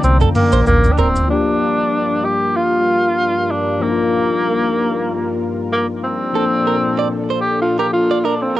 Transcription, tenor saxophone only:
0.04 C4
0.35 A#3
0.67 A#3
0.92 D4
0.98 C4
1.30 D4
2.25 G4
2.56 F4
3.51 D4
3.82 A#3
5.72 A#3
6.04 C4
7.40 G4
7.62 F4
7.79 G4
7.93 F4
8.25 D4
8.42 C4

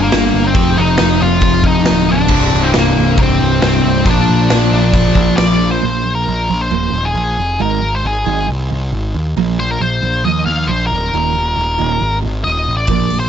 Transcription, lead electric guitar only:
0.03 A#3 A#4
0.47 C4 C5
0.78 D#4 D#5
1.22 F4 F5
1.66 D#4 D#5
2.12 D4 D5
2.63 C4 C5
2.79 A#3 A#4
3.21 C4 C5
3.63 C4 C5
4.10 D4 D5
5.37 D5
5.71 C5
6.15 A#4
6.61 C5
7.05 G#4
7.62 A#4
7.95 C5
8.07 G#4
9.60 C5
9.71 A#4
9.81 C5
10.25 D#5
10.46 F5
10.68 C5
10.87 A#4
12.44 D#5
12.77 D5
13.20 C5

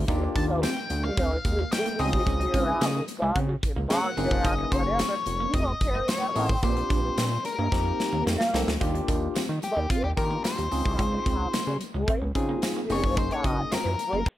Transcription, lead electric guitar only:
0.36 A5
0.64 G5
1.05 F5
1.73 G5
2.00 D#5
3.91 F#5
4.45 D#5
4.73 C#5
5.55 D#5
6.09 C#5
6.46 C5
6.64 C5
7.45 A#4
9.64 G4
9.91 F4
10.04 G4
10.17 A#4
10.44 C5
12.92 C#5
13.18 C5
13.32 C#5
13.45 D#5
13.72 A#4

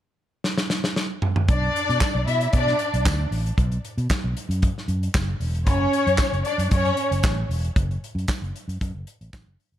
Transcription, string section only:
1.49 D4 D5
2.27 E4 E5
2.54 D4 D5
5.66 C#4 C#5
6.45 D4 D5
6.71 C#4 C#5

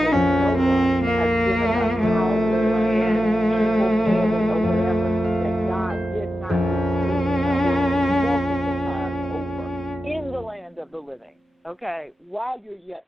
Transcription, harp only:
Already playing: A#1 A#4 F5
0.14 F2
0.59 A#4
1.07 F5
1.55 A#4
2.03 A#1
2.52 C5
3.02 F5
3.53 C5
4.06 A#1
4.63 F2
5.24 F5
5.89 C5
6.49 A#1 F2
7.64 F4 A#4 C#5

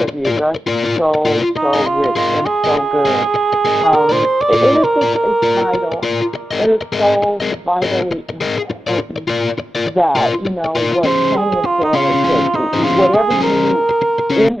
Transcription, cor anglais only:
1.56 D#4
1.86 F4
2.16 F4
2.46 G#4
2.77 G#4
3.94 A#4
4.12 C5
4.41 D5
4.84 A#4
5.15 A#4
11.05 C5
11.37 G#4
11.66 F4
11.84 D#4
11.95 F4
12.55 D#4
12.84 F4
13.14 G#4
13.43 A#4

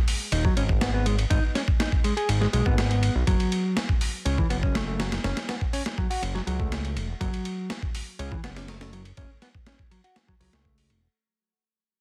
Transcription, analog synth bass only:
0.32 D#1
0.57 G#1
1.30 G#1
2.29 G#1
2.53 B1
2.66 G#1
3.15 B1
3.27 F#1
4.26 C#2
4.50 F#1
5.24 F#1
6.22 F#1
6.47 C#2
6.96 E1
7.21 F#1
8.19 C#2
8.43 F#1
9.17 F#1
10.40 C#2
10.53 C#2
10.90 E1

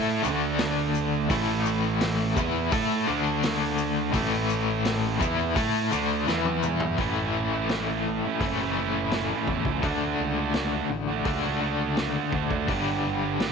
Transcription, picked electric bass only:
Already playing: A2
0.25 D2
1.30 A1
2.36 E2
2.72 A2
3.09 D2
4.14 A1
5.20 E2
5.56 A2
5.94 D2
6.28 E2
6.99 A1
8.40 F#1
9.48 E2
9.65 C#2
9.83 D2
10.20 C#2
10.90 A1
11.25 C#2
12.33 D2
12.50 D2
12.69 G1

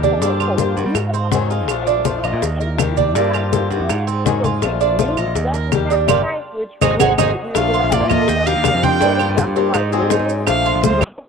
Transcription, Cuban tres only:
0.03 D4
0.22 D4
0.40 F4
0.77 F#4
1.14 C4
1.32 F#4
1.50 F4
1.87 D4
2.05 F4
2.24 D#5
2.60 A#4
2.97 D4
3.15 D4
3.33 F4
3.70 F#4
4.07 C4
4.26 F#4
4.44 F4
4.81 D4
4.99 F4
5.17 D#5
5.54 A#4
5.90 D4
6.08 D4 F4 G4
6.81 D#4 F#4 G#4
7.00 D#4 F#4 G#4
7.18 D#4 F#4 G#4
7.74 F4
8.10 A#4
8.28 G4
8.47 A#4
8.84 F4
9.02 D4
9.20 F4
9.56 C4
9.75 D#4
9.93 C4
10.11 D#4
10.66 F4

